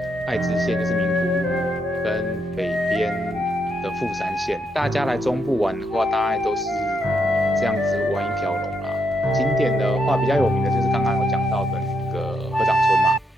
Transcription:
Already playing: harp C2, flute D#5
0.33 harp F1
0.69 flute C#5
1.44 harp F2, flute C5
1.83 flute C#5
2.57 flute D#5
2.96 flute F5
3.34 flute G5
3.71 flute G#5
4.81 harp A1
5.91 harp A4 C5, flute G5
6.66 flute F5
7.02 harp G1, flute E5
7.77 flute D5
8.13 harp A4 C5, flute F5
8.84 flute E5
9.23 harp C2
9.96 flute A5
10.34 harp G2, flute G5
12.53 flute A5

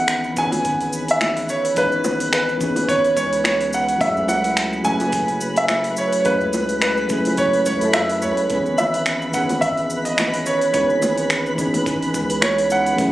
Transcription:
Already playing: analog synth bass G#1, synth keys E3 B3 C#4 D#4 G#4, synth texture B4 B5, grand piano F#5
0.08 finger snap, open hi-hat, cabasa
0.24 cabasa
0.34 analog synth bass G#1, synth keys E3 B3 C#4, kick, cabasa
0.38 synth keys D#3 G#4, grand piano G#5
0.52 open hi-hat, high bongo, cabasa
0.65 kick, open hi-hat, cabasa
0.81 open hi-hat, cabasa
0.93 cabasa
1.08 grand piano E5, open hi-hat, cabasa
1.21 finger snap, open hi-hat, high bongo, cabasa
1.37 open hi-hat, cabasa
1.49 grand piano C#5, cabasa
1.65 open hi-hat, cabasa
1.74 analog synth bass C#2, synth keys E3 B3 C#4, grand piano B4, kick, open hi-hat, cabasa
1.79 synth keys D#4 G#4
1.92 analog synth bass G#1, cabasa
2.04 high bongo, cabasa
2.20 open hi-hat, cabasa
2.33 grand piano B4, finger snap, open hi-hat, cabasa
2.49 cabasa
2.57 analog synth bass G#1, synth keys E3 B3 C#4, kick, cabasa
2.62 synth keys D#4 G#4
2.76 open hi-hat, high bongo, cabasa
2.88 grand piano C#5, kick, open hi-hat, cabasa
3.04 open hi-hat, cabasa
3.16 analog synth bass C#2, grand piano C#5, kick, cabasa
3.33 open hi-hat, cabasa
3.44 grand piano C#5, finger snap, open hi-hat, high bongo, cabasa
3.61 open hi-hat, cabasa
3.73 grand piano F#5, cabasa
3.89 open hi-hat, cabasa
3.97 analog synth bass F#2, synth keys F#3 A3 C#4, grand piano E5, kick, open hi-hat, cabasa
4.03 synth keys E4 G#4
4.16 analog synth bass C#2, cabasa
4.28 grand piano F#5, high bongo, cabasa
4.44 open hi-hat, cabasa
4.57 finger snap, open hi-hat, cabasa
4.73 cabasa
4.82 analog synth bass F#1, synth keys F#3 A3 C#4, grand piano G#5, kick, cabasa
4.87 synth keys E4 G#4
5.00 open hi-hat, high bongo, cabasa
5.12 kick, open hi-hat, cabasa
5.28 open hi-hat, cabasa
5.41 cabasa
5.56 grand piano E5, open hi-hat, cabasa
5.68 finger snap, open hi-hat, high bongo, cabasa
5.84 open hi-hat, cabasa
5.97 grand piano C#5, cabasa
6.12 open hi-hat, cabasa
6.20 grand piano C#5
6.24 analog synth bass F#2, synth keys F#3 A3 C#4, grand piano B4, kick, open hi-hat, cabasa
6.28 synth keys E4 G#4
6.41 analog synth bass C#2, cabasa
6.53 open hi-hat, high bongo, cabasa
6.69 open hi-hat, cabasa
6.82 grand piano B4, finger snap, open hi-hat, cabasa
6.97 cabasa
7.07 analog synth bass F#1, synth keys F#3 A3 C#4, kick, cabasa
7.11 synth keys E4 G#4
7.25 open hi-hat, high bongo, cabasa
7.37 grand piano C#5, kick, open hi-hat, cabasa
7.53 open hi-hat, cabasa
7.66 analog synth bass C#2, grand piano C#5, kick, cabasa
7.79 analog synth bass F#2, synth keys F#3 A3 C#4, open hi-hat, cabasa
7.84 synth keys E4 A4
7.93 grand piano E5, finger snap, open hi-hat, high bongo, cabasa
8.09 open hi-hat, cabasa
8.22 analog synth bass C#2, grand piano C#5, cabasa
8.37 open hi-hat, cabasa
8.49 analog synth bass C#2, synth keys E3 B3 C#4, kick, open hi-hat, cabasa
8.53 synth keys D#3 G#4
8.66 analog synth bass G#1, cabasa
8.78 grand piano E5, high bongo, cabasa
8.94 open hi-hat, cabasa
9.06 finger snap, open hi-hat, cabasa
9.22 cabasa
9.31 analog synth bass G#1, synth keys E3 B3 C#4, grand piano F#5, kick, cabasa
9.36 synth keys D#3 G#4
9.49 open hi-hat, high bongo, cabasa
9.61 grand piano E5, kick, open hi-hat, cabasa
9.77 open hi-hat, cabasa
9.90 cabasa
10.05 grand piano D#5, open hi-hat, cabasa
10.18 finger snap, open hi-hat, high bongo, cabasa
10.34 open hi-hat, cabasa
10.46 grand piano C#5, cabasa
10.62 open hi-hat, cabasa
10.71 analog synth bass C#2, synth keys E3 B3 C#4, grand piano C#5, kick, open hi-hat, cabasa
10.75 synth keys D#4 G#4
10.90 analog synth bass G#1, cabasa
11.02 high bongo, cabasa
11.18 open hi-hat, cabasa
11.30 finger snap, open hi-hat, cabasa
11.46 cabasa
11.55 analog synth bass G#1, synth keys E3 B3 C#4, kick, cabasa
11.59 synth keys D#4 G#4
11.74 open hi-hat, high bongo, cabasa
11.86 kick, open hi-hat, cabasa
12.03 open hi-hat, cabasa
12.14 analog synth bass C#2, kick, cabasa
12.30 open hi-hat, cabasa
12.41 grand piano C#5, finger snap, open hi-hat, high bongo, cabasa
12.58 open hi-hat, cabasa
12.70 grand piano F#5, cabasa
12.86 open hi-hat, cabasa
12.94 synth keys F#3 A3 C#4
12.98 analog synth bass F#2, synth keys E4 G#4, kick, open hi-hat, cabasa

